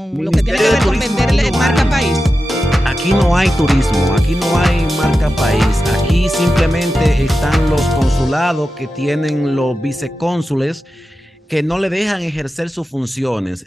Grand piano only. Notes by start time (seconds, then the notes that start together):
0.58 D#3 G4 A#4 D#5
1.19 D#3 G4 A#4 F5
1.53 D#3 G4 A#4 F5
1.78 D#3 G4 A#4 D#5
2.02 G4 A#4 F5
2.50 F3 D#4 F4 A4 C5 F5
3.11 F3 D#4 F4 A4 C5 G5
3.46 F3 D#4 F4 A4 C5 G5
3.70 F3 D#4 F4 A4 C5 F5
3.94 D#4 F4 A4 C5 G5
4.42 G3 D4 F4 G4 A#4 F5
5.03 G3 D4 F4 G4 A#4 G5
5.37 G3 D4 F4 G4 A#4 G5
5.61 G3 D4 F4 G4 A#4 F5
5.85 F3 D4 F4 G4 A#4 G5
6.34 F3 F4 A#4 D5
6.95 F3 F4 A#4 F5
7.30 F3 F4 A#4 F5
7.53 F3 F4 A#4 D5
7.78 F3 F4 A#4 F5
8.02 D#4 F4 A4 C5 F5